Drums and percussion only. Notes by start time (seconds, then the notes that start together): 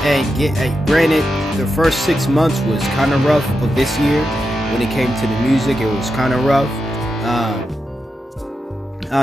0.23 closed hi-hat
0.55 closed hi-hat
0.87 kick, snare, closed hi-hat
1.19 closed hi-hat
1.52 closed hi-hat
1.84 kick, closed hi-hat
2.17 closed hi-hat
2.49 closed hi-hat
2.82 snare
2.99 snare
3.16 high tom
3.32 mid tom
3.48 mid tom
3.63 floor tom
3.79 kick, ride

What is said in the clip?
and get uh, granted the first six months was kind of rough of this year when it came to the music. It was kind of rough. Um, I